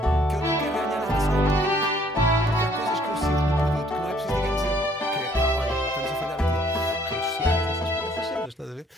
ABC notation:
X:1
M:3/4
L:1/16
Q:1/4=170
K:D
V:1 name="Cavaquinho"
[FAde]4 [FAde]2 [Ade]2 [FAde]4 | [DGBg]4 [DGBg]2 [GBg]2 [DGBg]4 | [ceab]4 [ceab]4 [ceab]4 | [FAde]4 [FAde]2 [Ade]2 [FAde]2 [Ade]2 |
[K:G] [DGBd]4 [DGBd]2 [GBd]2 [DGBd]2 [GBd]2 | [EGce]4 [EGce]2 [Gce]2 [EGce]2 [Gce]2 | [EGBe]4 [EGBe]2 [GBe]2 [EGBe]4 | [EABe]4 [EABe]2 [ABe]2 [EABe]2 [ABe]2 |]
V:2 name="Violin section"
z4 E2 D2 C3 B,- | B,2 D2 F2 G4 z2 | E3 F F2 F2 E2 D2- | D8 z4 |
[K:G] B2 d6 g3 f | e3 d c6 z2 | B2 e6 g3 f | e2 e2 e4 z4 |]
V:3 name="Trumpet"
z4 A,2 B,2 A,3 G,- | G,2 B,2 D2 D4 z2 | C3 D C2 D2 C2 A,2- | A,8 z4 |
[K:G] z12 | z12 | z12 | z12 |]
V:4 name="Upright bass" clef=bass
D,,8 z4 | G,,,8 z4 | A,,,8 z4 | D,,8 z4 |
[K:G] G,,,8 z4 | C,,8 z4 | E,,8 z4 | E,,8 z4 |]